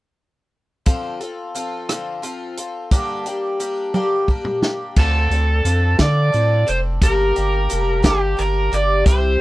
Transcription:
0.86 twelve-string acoustic guitar D3 F3 C4 F4 A4, kick, closed hi-hat
1.21 twelve-string acoustic guitar C4 F4 A4, closed hi-hat
1.55 twelve-string acoustic guitar F3 C4 F4 A4, closed hi-hat
1.89 twelve-string acoustic guitar D3 F3 C4 F4 A4, cross-stick, closed hi-hat
2.22 twelve-string acoustic guitar F3 C4 F4 A4, closed hi-hat
2.57 twelve-string acoustic guitar C4 F4 A4, closed hi-hat
2.91 twelve-string acoustic guitar G2 D3 G3 A#3 D4 G4, kick, closed hi-hat
3.26 twelve-string acoustic guitar G3 A#3 D4 G4, closed hi-hat
3.60 twelve-string acoustic guitar G3 A#3 D4 G4, closed hi-hat
3.94 twelve-string acoustic guitar G2 D3 G3 A#3 D4 G4, high tom
4.28 twelve-string acoustic guitar G3 A#3 D4 G4, kick
4.45 mid tom
4.62 twelve-string acoustic guitar G3 A#3 D4 G4, snare
4.96 sub bass D2, twelve-string acoustic guitar D3 F3 C4 D4 A4, electric slide guitar A4, kick, crash
5.30 sub bass D2, twelve-string acoustic guitar C4 D4 A4, closed hi-hat
5.65 sub bass F2, twelve-string acoustic guitar F3 C4 D4 A4, closed hi-hat
5.99 sub bass D3, twelve-string acoustic guitar D3 F3 C4 D4 A4, electric slide guitar D5, kick, snare, closed hi-hat
6.32 sub bass A2, twelve-string acoustic guitar F3 C4 D4 A4, closed hi-hat
6.67 sub bass F1, twelve-string acoustic guitar C4 D4 A4, electric slide guitar C5, closed hi-hat
7.02 sub bass G1, twelve-string acoustic guitar G2 D3 G3 A#3 D4 G4, electric slide guitar A#4, kick, closed hi-hat
7.36 sub bass G1, twelve-string acoustic guitar G3 A#3 D4 G4, closed hi-hat
7.69 sub bass F1, twelve-string acoustic guitar G3 A#3 D4 G4, closed hi-hat
8.03 sub bass G1, twelve-string acoustic guitar G2 D3 G3 A#3 D4 G4, electric slide guitar G4, kick, snare, closed hi-hat
8.37 sub bass G1, twelve-string acoustic guitar G3 A#3 D4 G4, electric slide guitar A#4, closed hi-hat
8.72 sub bass G1, twelve-string acoustic guitar G3 A#3 D4 G4, electric slide guitar D5, closed hi-hat
9.06 sub bass C2, twelve-string acoustic guitar C3 G3 C4 E4 G4, electric slide guitar C5, kick, closed hi-hat

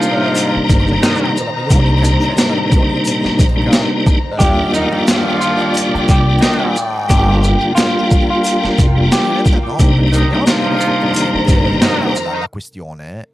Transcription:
Already playing: tonewheel organ C3 G3 A#3 D4 D#4, string section D#3 C5 A#5, horn section F3 F4
0.02 shaker, maracas
0.35 closed hi-hat, maracas
0.55 muted upright bass stroke, high woodblock
0.69 upright bass G1, kick, closed hi-hat, maracas, shaker
1.03 horn section D#3 D#4, snare, closed hi-hat, maracas
1.37 maracas, shaker
1.69 upright bass C2, tonewheel organ C3 G3 A#3 D4 D#4, kick, closed hi-hat, maracas
2.04 closed hi-hat, high woodblock, maracas, shaker
2.35 tonewheel organ C3 G3 A#3 D4 D#4, snare, closed hi-hat, maracas
2.72 kick, shaker, maracas
3.05 closed hi-hat, maracas
3.24 muted upright bass stroke, snare
3.39 upright bass A#1, kick, closed hi-hat, maracas, shaker
3.55 tonewheel organ C3 G3 A#3 D4 D#4
3.73 snare, closed hi-hat, maracas
4.06 kick, high woodblock, maracas, shaker
4.39 tonewheel organ D#2 G3 A#3 D4 F4, upright bass D#2, string section D#3 D5 G5, clean electric guitar G4, kick, closed hi-hat, maracas
4.73 horn section D#3 D#4, clean electric guitar D#4, maracas, shaker
4.91 tonewheel organ D#2 G3 A#3 D4 F4
5.07 horn section F3 F4, snare, closed hi-hat, maracas
5.41 clean electric guitar F4, shaker, maracas
5.74 closed hi-hat, maracas
5.94 muted upright bass stroke, high woodblock
6.08 upright bass C2, clean electric guitar G4, kick, closed hi-hat, maracas, shaker
6.41 horn section D#3 D#4, snare, closed hi-hat, maracas
6.76 maracas, shaker
7.08 upright bass G1, tonewheel organ G3 A#3 D4 F4, string section F4 A#4, clean electric guitar G4, kick, closed hi-hat, maracas
7.43 maracas, shaker
7.75 tonewheel organ G3 A#3 D4 F4, clean electric guitar F4, snare, closed hi-hat, maracas
8.11 kick, shaker, maracas
8.30 clean electric guitar F4
8.44 closed hi-hat, maracas
8.63 muted upright bass stroke, snare, high woodblock
8.78 upright bass F1, kick, closed hi-hat, maracas, shaker
8.95 tonewheel organ G3 A#3 D4 F4
9.12 clean electric guitar G4, snare, closed hi-hat, maracas
9.46 kick, maracas, shaker
9.78 upright bass C2, tonewheel organ C3 G3 A#3 D4 D#4, string section D#3 C5 A#5, kick, closed hi-hat, maracas
10.12 horn section D#3 D#4, maracas, shaker
10.32 tonewheel organ C3 G3 A#3 D4 D#4
10.47 horn section F3 F4, snare, closed hi-hat, maracas
10.80 shaker, maracas
11.14 closed hi-hat, maracas
11.34 muted upright bass stroke, high woodblock
11.48 upright bass G1, kick, closed hi-hat, maracas, shaker
11.82 horn section D#3 D#4, snare, closed hi-hat, maracas
12.15 maracas, shaker

